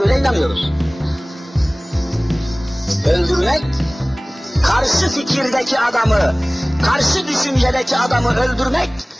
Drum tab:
HH |xxxxxxxxxxxxxxxx|xxxxxxxxxxxxxxxx|xxxxxxxxxxxxxxxx|
SD |----o------oo---|----o-------o---|----o------oo---|
BD |o-------o-o-----|o-------o-------|o-------o-------|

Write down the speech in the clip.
böyle inanıyoruz. Öldürmek, karşı fikirdeki adamı, karşı düşüncedeki adamı öldürmek,